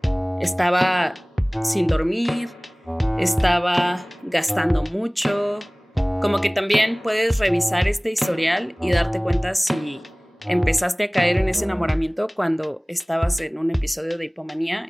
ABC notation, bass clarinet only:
X:1
M:4/4
L:1/16
Q:"Swing 16ths" 1/4=81
K:F#m
V:1 name="Bass clarinet" clef=bass
F,,3 z4 z A,,2 z4 z E,, | A,,3 z4 z G,,2 z6 | F,,3 z4 z A,,2 z4 z E,, | A,,3 z4 z G,,2 z2 A,,2 C,,2 |
z16 |]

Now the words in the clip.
estaba sin dormir, estaba gastando mucho, como que también puedes revisar este historial y darte cuenta si empezaste a caer en ese enamoramiento cuando estabas en un episodio de hipomanía